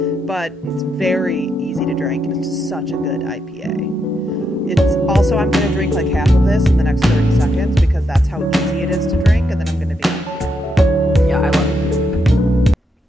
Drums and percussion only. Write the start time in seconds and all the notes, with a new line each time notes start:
4.77 kick, closed hi-hat
5.16 kick, shaker
5.53 finger snap, snare, clap, closed hi-hat
5.92 shaker
6.26 kick, closed hi-hat
6.66 kick, closed hi-hat, shaker
7.02 finger snap, snare, clap, closed hi-hat
7.40 shaker
7.77 kick, closed hi-hat
8.15 kick, shaker
8.53 finger snap, snare, clap, closed hi-hat
8.92 shaker
9.26 kick, closed hi-hat
9.67 closed hi-hat, shaker
10.03 finger snap, snare, clap, closed hi-hat
10.40 shaker
10.77 kick, closed hi-hat
11.16 kick, shaker
11.53 finger snap, snare, clap, closed hi-hat
11.92 shaker
12.26 kick, closed hi-hat
12.66 kick, closed hi-hat, shaker